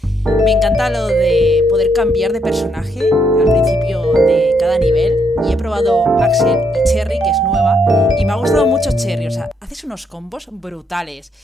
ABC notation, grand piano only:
X:1
M:4/4
L:1/8
Q:"Swing" 1/4=176
K:Gdor
V:1 name="Grand piano"
z [E,A,DGB] z6 | z6 [E,A,DGB] z | z2 [D,G,CFA]3 z3 | [E,A,DGB] z6 [E,A,DGB] |
z3 [D,G,CFA] z [D,G,CFB] z2 | z6 [E,A,DGB] z | z [E,A,DGB] z6 |]